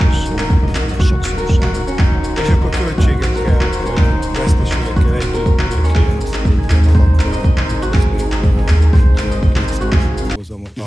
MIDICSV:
0, 0, Header, 1, 5, 480
1, 0, Start_track
1, 0, Tempo, 495868
1, 5, Time_signature, 4, 2, 24, 8
1, 10026, End_track
2, 0, Start_track
2, 0, Title_t, "Kora"
2, 0, Program_c, 0, 46
2, 0, Note_on_c, 0, 61, 73
2, 0, Note_on_c, 0, 66, 77
2, 0, Note_on_c, 0, 70, 97
2, 5, Note_on_c, 0, 63, 92
2, 370, Note_off_c, 0, 70, 0
2, 374, Note_on_c, 0, 70, 70
2, 613, Note_on_c, 0, 75, 75
2, 961, Note_off_c, 0, 66, 0
2, 965, Note_on_c, 0, 66, 98
2, 1328, Note_off_c, 0, 70, 0
2, 1332, Note_on_c, 0, 70, 97
2, 1441, Note_off_c, 0, 70, 0
2, 1445, Note_on_c, 0, 70, 98
2, 1570, Note_off_c, 0, 66, 0
2, 1574, Note_on_c, 0, 66, 77
2, 1575, Note_off_c, 0, 63, 0
2, 1577, Note_off_c, 0, 61, 0
2, 1649, Note_off_c, 0, 75, 0
2, 1813, Note_on_c, 0, 61, 76
2, 1925, Note_on_c, 0, 63, 98
2, 2288, Note_off_c, 0, 70, 0
2, 2292, Note_on_c, 0, 70, 72
2, 2532, Note_on_c, 0, 75, 74
2, 2880, Note_off_c, 0, 66, 0
2, 2884, Note_on_c, 0, 66, 97
2, 3248, Note_off_c, 0, 70, 0
2, 3252, Note_on_c, 0, 70, 95
2, 3362, Note_off_c, 0, 70, 0
2, 3366, Note_on_c, 0, 70, 97
2, 3489, Note_off_c, 0, 66, 0
2, 3493, Note_on_c, 0, 66, 77
2, 3495, Note_off_c, 0, 63, 0
2, 3496, Note_off_c, 0, 61, 0
2, 3568, Note_off_c, 0, 75, 0
2, 3733, Note_on_c, 0, 61, 75
2, 3845, Note_on_c, 0, 63, 95
2, 4208, Note_off_c, 0, 70, 0
2, 4212, Note_on_c, 0, 70, 70
2, 4453, Note_on_c, 0, 75, 77
2, 4800, Note_off_c, 0, 66, 0
2, 4804, Note_on_c, 0, 66, 96
2, 5168, Note_off_c, 0, 70, 0
2, 5172, Note_on_c, 0, 70, 96
2, 5280, Note_off_c, 0, 70, 0
2, 5284, Note_on_c, 0, 70, 97
2, 5408, Note_off_c, 0, 66, 0
2, 5412, Note_on_c, 0, 66, 76
2, 5415, Note_off_c, 0, 63, 0
2, 5416, Note_off_c, 0, 61, 0
2, 5489, Note_off_c, 0, 75, 0
2, 5653, Note_on_c, 0, 61, 74
2, 5765, Note_on_c, 0, 68, 96
2, 6134, Note_on_c, 0, 75, 69
2, 6374, Note_on_c, 0, 80, 77
2, 6516, Note_off_c, 0, 70, 0
2, 6724, Note_on_c, 0, 72, 100
2, 6782, Note_off_c, 0, 61, 0
2, 6827, Note_off_c, 0, 66, 0
2, 7086, Note_off_c, 0, 68, 0
2, 7087, Note_off_c, 0, 75, 0
2, 7091, Note_on_c, 0, 75, 92
2, 7200, Note_off_c, 0, 75, 0
2, 7204, Note_on_c, 0, 75, 101
2, 7245, Note_off_c, 0, 80, 0
2, 7329, Note_off_c, 0, 72, 0
2, 7333, Note_on_c, 0, 72, 79
2, 7572, Note_on_c, 0, 66, 74
2, 7686, Note_on_c, 0, 68, 98
2, 8051, Note_off_c, 0, 75, 0
2, 8055, Note_on_c, 0, 75, 70
2, 8296, Note_on_c, 0, 80, 72
2, 8482, Note_off_c, 0, 72, 0
2, 8647, Note_on_c, 0, 72, 100
2, 8987, Note_off_c, 0, 66, 0
2, 9007, Note_off_c, 0, 68, 0
2, 9011, Note_off_c, 0, 75, 0
2, 9015, Note_on_c, 0, 75, 93
2, 9122, Note_off_c, 0, 75, 0
2, 9126, Note_on_c, 0, 75, 101
2, 9167, Note_off_c, 0, 80, 0
2, 9251, Note_off_c, 0, 72, 0
2, 9255, Note_on_c, 0, 72, 75
2, 9493, Note_on_c, 0, 66, 74
2, 9606, Note_on_c, 0, 68, 96
2, 9971, Note_off_c, 0, 75, 0
2, 9975, Note_on_c, 0, 75, 74
2, 10026, Note_off_c, 0, 66, 0
2, 10026, Note_off_c, 0, 68, 0
2, 10026, Note_off_c, 0, 72, 0
2, 10026, Note_off_c, 0, 75, 0
2, 10026, End_track
3, 0, Start_track
3, 0, Title_t, "String section"
3, 0, Program_c, 1, 48
3, 0, Note_on_c, 1, 51, 79
3, 0, Note_on_c, 1, 54, 71
3, 0, Note_on_c, 1, 58, 73
3, 0, Note_on_c, 1, 66, 89
3, 1884, Note_off_c, 1, 58, 0
3, 1927, Note_on_c, 1, 72, 75
3, 5724, Note_off_c, 1, 54, 0
3, 5725, Note_off_c, 1, 66, 0
3, 5727, Note_off_c, 1, 72, 0
3, 5764, Note_on_c, 1, 63, 88
3, 5765, Note_on_c, 1, 48, 80
3, 5765, Note_on_c, 1, 56, 71
3, 9566, Note_off_c, 1, 63, 0
3, 9603, Note_on_c, 1, 77, 91
3, 10026, Note_off_c, 1, 48, 0
3, 10026, Note_off_c, 1, 51, 0
3, 10026, Note_off_c, 1, 56, 0
3, 10026, Note_off_c, 1, 77, 0
3, 10026, End_track
4, 0, Start_track
4, 0, Title_t, "Analog synth bass"
4, 0, Program_c, 2, 38
4, 0, Note_on_c, 2, 27, 102
4, 692, Note_off_c, 2, 27, 0
4, 723, Note_on_c, 2, 34, 104
4, 923, Note_off_c, 2, 34, 0
4, 965, Note_on_c, 2, 30, 86
4, 1164, Note_off_c, 2, 30, 0
4, 1203, Note_on_c, 2, 27, 108
4, 1891, Note_off_c, 2, 27, 0
4, 1926, Note_on_c, 2, 27, 94
4, 2613, Note_off_c, 2, 27, 0
4, 2645, Note_on_c, 2, 34, 104
4, 3092, Note_off_c, 2, 34, 0
4, 3125, Note_on_c, 2, 34, 99
4, 3324, Note_off_c, 2, 34, 0
4, 3365, Note_on_c, 2, 27, 105
4, 4532, Note_off_c, 2, 27, 0
4, 4564, Note_on_c, 2, 34, 107
4, 4764, Note_off_c, 2, 34, 0
4, 4805, Note_on_c, 2, 30, 85
4, 5004, Note_off_c, 2, 30, 0
4, 5043, Note_on_c, 2, 27, 102
4, 5524, Note_on_c, 2, 39, 79
4, 5539, Note_off_c, 2, 27, 0
4, 5724, Note_off_c, 2, 39, 0
4, 5765, Note_on_c, 2, 32, 96
4, 6452, Note_off_c, 2, 32, 0
4, 6484, Note_on_c, 2, 39, 100
4, 6964, Note_on_c, 2, 27, 103
4, 6979, Note_off_c, 2, 39, 0
4, 7164, Note_off_c, 2, 27, 0
4, 7205, Note_on_c, 2, 32, 103
4, 8372, Note_off_c, 2, 32, 0
4, 8403, Note_on_c, 2, 39, 104
4, 8603, Note_off_c, 2, 39, 0
4, 8645, Note_on_c, 2, 36, 88
4, 8844, Note_off_c, 2, 36, 0
4, 8884, Note_on_c, 2, 32, 108
4, 9572, Note_off_c, 2, 32, 0
4, 9605, Note_on_c, 2, 32, 95
4, 10026, Note_off_c, 2, 32, 0
4, 10026, End_track
5, 0, Start_track
5, 0, Title_t, "Drums"
5, 4, Note_on_c, 9, 39, 91
5, 5, Note_on_c, 9, 36, 123
5, 8, Note_on_c, 9, 82, 38
5, 101, Note_off_c, 9, 39, 0
5, 102, Note_off_c, 9, 36, 0
5, 105, Note_off_c, 9, 82, 0
5, 248, Note_on_c, 9, 82, 92
5, 344, Note_off_c, 9, 82, 0
5, 372, Note_on_c, 9, 39, 78
5, 376, Note_on_c, 9, 82, 53
5, 469, Note_off_c, 9, 39, 0
5, 473, Note_off_c, 9, 82, 0
5, 485, Note_on_c, 9, 36, 116
5, 489, Note_on_c, 9, 82, 40
5, 582, Note_off_c, 9, 36, 0
5, 586, Note_off_c, 9, 82, 0
5, 725, Note_on_c, 9, 39, 91
5, 730, Note_on_c, 9, 82, 89
5, 822, Note_off_c, 9, 39, 0
5, 826, Note_off_c, 9, 82, 0
5, 857, Note_on_c, 9, 82, 54
5, 954, Note_off_c, 9, 82, 0
5, 965, Note_on_c, 9, 36, 121
5, 970, Note_on_c, 9, 82, 38
5, 1062, Note_off_c, 9, 36, 0
5, 1067, Note_off_c, 9, 82, 0
5, 1205, Note_on_c, 9, 39, 78
5, 1209, Note_on_c, 9, 82, 92
5, 1302, Note_off_c, 9, 39, 0
5, 1306, Note_off_c, 9, 82, 0
5, 1337, Note_on_c, 9, 82, 51
5, 1434, Note_off_c, 9, 82, 0
5, 1446, Note_on_c, 9, 36, 120
5, 1449, Note_on_c, 9, 82, 41
5, 1543, Note_off_c, 9, 36, 0
5, 1546, Note_off_c, 9, 82, 0
5, 1572, Note_on_c, 9, 39, 97
5, 1669, Note_off_c, 9, 39, 0
5, 1689, Note_on_c, 9, 82, 91
5, 1786, Note_off_c, 9, 82, 0
5, 1817, Note_on_c, 9, 82, 50
5, 1914, Note_off_c, 9, 82, 0
5, 1925, Note_on_c, 9, 39, 89
5, 1926, Note_on_c, 9, 36, 124
5, 1929, Note_on_c, 9, 82, 39
5, 2022, Note_off_c, 9, 39, 0
5, 2023, Note_off_c, 9, 36, 0
5, 2026, Note_off_c, 9, 82, 0
5, 2169, Note_on_c, 9, 82, 94
5, 2266, Note_off_c, 9, 82, 0
5, 2293, Note_on_c, 9, 39, 78
5, 2298, Note_on_c, 9, 82, 52
5, 2390, Note_off_c, 9, 39, 0
5, 2394, Note_off_c, 9, 82, 0
5, 2406, Note_on_c, 9, 36, 123
5, 2409, Note_on_c, 9, 82, 42
5, 2503, Note_off_c, 9, 36, 0
5, 2506, Note_off_c, 9, 82, 0
5, 2644, Note_on_c, 9, 39, 88
5, 2649, Note_on_c, 9, 82, 89
5, 2741, Note_off_c, 9, 39, 0
5, 2746, Note_off_c, 9, 82, 0
5, 2778, Note_on_c, 9, 82, 52
5, 2875, Note_off_c, 9, 82, 0
5, 2886, Note_on_c, 9, 36, 126
5, 2890, Note_on_c, 9, 82, 39
5, 2983, Note_off_c, 9, 36, 0
5, 2987, Note_off_c, 9, 82, 0
5, 3125, Note_on_c, 9, 39, 77
5, 3129, Note_on_c, 9, 82, 94
5, 3222, Note_off_c, 9, 39, 0
5, 3226, Note_off_c, 9, 82, 0
5, 3258, Note_on_c, 9, 82, 53
5, 3355, Note_off_c, 9, 82, 0
5, 3366, Note_on_c, 9, 36, 124
5, 3370, Note_on_c, 9, 82, 41
5, 3463, Note_off_c, 9, 36, 0
5, 3466, Note_off_c, 9, 82, 0
5, 3493, Note_on_c, 9, 39, 92
5, 3590, Note_off_c, 9, 39, 0
5, 3609, Note_on_c, 9, 82, 93
5, 3705, Note_off_c, 9, 82, 0
5, 3737, Note_on_c, 9, 82, 52
5, 3834, Note_off_c, 9, 82, 0
5, 3845, Note_on_c, 9, 39, 86
5, 3846, Note_on_c, 9, 36, 124
5, 3849, Note_on_c, 9, 82, 38
5, 3942, Note_off_c, 9, 39, 0
5, 3943, Note_off_c, 9, 36, 0
5, 3946, Note_off_c, 9, 82, 0
5, 4089, Note_on_c, 9, 82, 91
5, 4186, Note_off_c, 9, 82, 0
5, 4213, Note_on_c, 9, 39, 74
5, 4217, Note_on_c, 9, 82, 52
5, 4310, Note_off_c, 9, 39, 0
5, 4314, Note_off_c, 9, 82, 0
5, 4326, Note_on_c, 9, 36, 120
5, 4329, Note_on_c, 9, 82, 41
5, 4423, Note_off_c, 9, 36, 0
5, 4426, Note_off_c, 9, 82, 0
5, 4565, Note_on_c, 9, 39, 89
5, 4569, Note_on_c, 9, 82, 89
5, 4661, Note_off_c, 9, 39, 0
5, 4666, Note_off_c, 9, 82, 0
5, 4698, Note_on_c, 9, 82, 52
5, 4795, Note_off_c, 9, 82, 0
5, 4805, Note_on_c, 9, 36, 123
5, 4809, Note_on_c, 9, 82, 39
5, 4902, Note_off_c, 9, 36, 0
5, 4906, Note_off_c, 9, 82, 0
5, 5044, Note_on_c, 9, 39, 73
5, 5048, Note_on_c, 9, 82, 93
5, 5141, Note_off_c, 9, 39, 0
5, 5145, Note_off_c, 9, 82, 0
5, 5176, Note_on_c, 9, 82, 50
5, 5273, Note_off_c, 9, 82, 0
5, 5285, Note_on_c, 9, 36, 120
5, 5288, Note_on_c, 9, 82, 39
5, 5382, Note_off_c, 9, 36, 0
5, 5385, Note_off_c, 9, 82, 0
5, 5413, Note_on_c, 9, 39, 91
5, 5510, Note_off_c, 9, 39, 0
5, 5528, Note_on_c, 9, 82, 94
5, 5625, Note_off_c, 9, 82, 0
5, 5657, Note_on_c, 9, 82, 50
5, 5754, Note_off_c, 9, 82, 0
5, 5763, Note_on_c, 9, 39, 85
5, 5765, Note_on_c, 9, 36, 115
5, 5767, Note_on_c, 9, 82, 38
5, 5860, Note_off_c, 9, 39, 0
5, 5862, Note_off_c, 9, 36, 0
5, 5864, Note_off_c, 9, 82, 0
5, 6008, Note_on_c, 9, 82, 90
5, 6105, Note_off_c, 9, 82, 0
5, 6133, Note_on_c, 9, 39, 74
5, 6137, Note_on_c, 9, 82, 51
5, 6229, Note_off_c, 9, 39, 0
5, 6234, Note_off_c, 9, 82, 0
5, 6245, Note_on_c, 9, 36, 118
5, 6249, Note_on_c, 9, 82, 38
5, 6342, Note_off_c, 9, 36, 0
5, 6346, Note_off_c, 9, 82, 0
5, 6484, Note_on_c, 9, 39, 82
5, 6489, Note_on_c, 9, 82, 91
5, 6581, Note_off_c, 9, 39, 0
5, 6585, Note_off_c, 9, 82, 0
5, 6617, Note_on_c, 9, 82, 49
5, 6714, Note_off_c, 9, 82, 0
5, 6725, Note_on_c, 9, 36, 121
5, 6729, Note_on_c, 9, 82, 37
5, 6822, Note_off_c, 9, 36, 0
5, 6826, Note_off_c, 9, 82, 0
5, 6964, Note_on_c, 9, 39, 74
5, 6969, Note_on_c, 9, 82, 90
5, 7061, Note_off_c, 9, 39, 0
5, 7066, Note_off_c, 9, 82, 0
5, 7097, Note_on_c, 9, 82, 50
5, 7194, Note_off_c, 9, 82, 0
5, 7205, Note_on_c, 9, 36, 116
5, 7210, Note_on_c, 9, 82, 40
5, 7302, Note_off_c, 9, 36, 0
5, 7306, Note_off_c, 9, 82, 0
5, 7333, Note_on_c, 9, 39, 86
5, 7430, Note_off_c, 9, 39, 0
5, 7449, Note_on_c, 9, 82, 88
5, 7545, Note_off_c, 9, 82, 0
5, 7577, Note_on_c, 9, 82, 51
5, 7674, Note_off_c, 9, 82, 0
5, 7684, Note_on_c, 9, 39, 85
5, 7685, Note_on_c, 9, 36, 114
5, 7689, Note_on_c, 9, 82, 35
5, 7781, Note_off_c, 9, 39, 0
5, 7782, Note_off_c, 9, 36, 0
5, 7786, Note_off_c, 9, 82, 0
5, 7929, Note_on_c, 9, 82, 85
5, 8026, Note_off_c, 9, 82, 0
5, 8053, Note_on_c, 9, 39, 71
5, 8057, Note_on_c, 9, 82, 49
5, 8150, Note_off_c, 9, 39, 0
5, 8154, Note_off_c, 9, 82, 0
5, 8166, Note_on_c, 9, 36, 110
5, 8169, Note_on_c, 9, 82, 38
5, 8262, Note_off_c, 9, 36, 0
5, 8266, Note_off_c, 9, 82, 0
5, 8405, Note_on_c, 9, 39, 84
5, 8409, Note_on_c, 9, 82, 85
5, 8501, Note_off_c, 9, 39, 0
5, 8506, Note_off_c, 9, 82, 0
5, 8538, Note_on_c, 9, 82, 47
5, 8634, Note_off_c, 9, 82, 0
5, 8646, Note_on_c, 9, 36, 113
5, 8650, Note_on_c, 9, 82, 37
5, 8742, Note_off_c, 9, 36, 0
5, 8746, Note_off_c, 9, 82, 0
5, 8884, Note_on_c, 9, 39, 76
5, 8889, Note_on_c, 9, 82, 85
5, 8981, Note_off_c, 9, 39, 0
5, 8986, Note_off_c, 9, 82, 0
5, 9017, Note_on_c, 9, 82, 47
5, 9114, Note_off_c, 9, 82, 0
5, 9125, Note_on_c, 9, 36, 113
5, 9130, Note_on_c, 9, 82, 38
5, 9222, Note_off_c, 9, 36, 0
5, 9226, Note_off_c, 9, 82, 0
5, 9253, Note_on_c, 9, 39, 87
5, 9350, Note_off_c, 9, 39, 0
5, 9369, Note_on_c, 9, 82, 90
5, 9466, Note_off_c, 9, 82, 0
5, 9498, Note_on_c, 9, 82, 49
5, 9594, Note_off_c, 9, 82, 0
5, 9605, Note_on_c, 9, 39, 86
5, 9606, Note_on_c, 9, 36, 116
5, 9610, Note_on_c, 9, 82, 35
5, 9702, Note_off_c, 9, 39, 0
5, 9703, Note_off_c, 9, 36, 0
5, 9706, Note_off_c, 9, 82, 0
5, 9850, Note_on_c, 9, 82, 86
5, 9947, Note_off_c, 9, 82, 0
5, 9973, Note_on_c, 9, 39, 75
5, 9978, Note_on_c, 9, 82, 47
5, 10026, Note_off_c, 9, 39, 0
5, 10026, Note_off_c, 9, 82, 0
5, 10026, End_track
0, 0, End_of_file